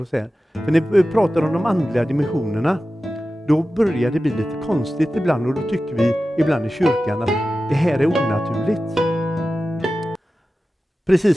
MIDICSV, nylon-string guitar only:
0, 0, Header, 1, 2, 480
1, 0, Start_track
1, 0, Key_signature, 3, "major"
1, 0, Tempo, 837989
1, 312, Time_signature, 4, 2, 24, 8
1, 2709, Tempo, 847458
1, 5781, End_track
2, 0, Start_track
2, 0, Title_t, "Nylon-string guitar"
2, 0, Program_c, 0, 24
2, 314, Note_on_c, 0, 45, 52
2, 560, Note_on_c, 0, 52, 39
2, 793, Note_on_c, 0, 61, 42
2, 1028, Note_on_c, 0, 64, 45
2, 1272, Note_on_c, 0, 69, 49
2, 1491, Note_off_c, 0, 52, 0
2, 1725, Note_off_c, 0, 61, 0
2, 1731, Note_off_c, 0, 64, 0
2, 1738, Note_on_c, 0, 64, 46
2, 2203, Note_off_c, 0, 69, 0
2, 2204, Note_off_c, 0, 45, 0
2, 2206, Note_off_c, 0, 64, 0
2, 2213, Note_on_c, 0, 50, 65
2, 2461, Note_on_c, 0, 57, 47
2, 2701, Note_on_c, 0, 62, 49
2, 2939, Note_on_c, 0, 66, 45
2, 3180, Note_on_c, 0, 69, 58
2, 3401, Note_off_c, 0, 57, 0
2, 3418, Note_off_c, 0, 69, 0
2, 3420, Note_on_c, 0, 73, 61
2, 3641, Note_off_c, 0, 62, 0
2, 3646, Note_off_c, 0, 73, 0
2, 3653, Note_off_c, 0, 66, 0
2, 3659, Note_on_c, 0, 66, 50
2, 3661, Note_on_c, 0, 74, 55
2, 3888, Note_off_c, 0, 74, 0
2, 3897, Note_on_c, 0, 78, 57
2, 4121, Note_off_c, 0, 50, 0
2, 4127, Note_off_c, 0, 78, 0
2, 4132, Note_off_c, 0, 66, 0
2, 4144, Note_on_c, 0, 45, 58
2, 4387, Note_on_c, 0, 52, 44
2, 4622, Note_on_c, 0, 61, 49
2, 4866, Note_on_c, 0, 64, 50
2, 5102, Note_off_c, 0, 52, 0
2, 5109, Note_on_c, 0, 52, 48
2, 5330, Note_off_c, 0, 64, 0
2, 5337, Note_on_c, 0, 64, 48
2, 5560, Note_off_c, 0, 61, 0
2, 5574, Note_off_c, 0, 52, 0
2, 5580, Note_on_c, 0, 52, 46
2, 5781, Note_off_c, 0, 45, 0
2, 5781, Note_off_c, 0, 52, 0
2, 5781, Note_off_c, 0, 64, 0
2, 5781, End_track
0, 0, End_of_file